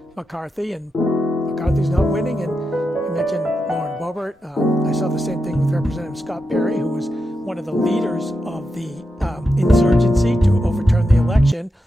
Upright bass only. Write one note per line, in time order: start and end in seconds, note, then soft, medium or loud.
1.67 1.97 C#3 medium
1.97 2.90 D3 medium
5.53 5.83 C#3 medium
5.85 6.77 D#3 medium
9.21 9.44 D#3 medium
9.46 9.64 C#3 medium
9.70 9.91 D3 medium
9.92 10.15 B2 medium
10.16 10.39 A#2 medium
10.41 10.59 G2 medium
10.64 10.86 G#2 medium
10.87 11.10 A2 medium
11.10 11.33 A#2 medium
11.35 11.52 C#3 medium